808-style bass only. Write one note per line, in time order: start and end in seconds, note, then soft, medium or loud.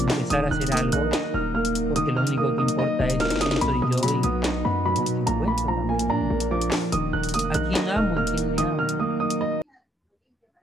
0.30 0.50 D#1 loud
0.51 0.73 D#1 loud
0.72 0.84 F1 loud
0.82 0.92 D#1 loud
0.92 1.12 A#1 loud
1.34 2.03 D#1 loud
2.99 3.32 D#1 loud
3.30 3.60 F#1 loud
3.61 3.81 B1 loud
3.82 4.22 B2 loud
4.23 4.63 B1 loud
4.65 4.97 F#2 loud
4.96 5.25 B2 loud
5.27 6.11 A#1 loud
6.10 6.22 A#2 loud
6.20 6.30 A#1 loud
6.30 6.70 A#1 loud
6.92 7.12 D#1 loud
7.13 7.35 D#1 loud
7.34 7.46 F1 loud
7.44 7.54 D#1 loud
7.54 7.74 A#1 loud
7.96 8.65 D#1 loud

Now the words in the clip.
empezar a hacer algo, porque lo único que importa es quién soy yo y, con quién cuento también, ¿no? A quién amo y quién me ama.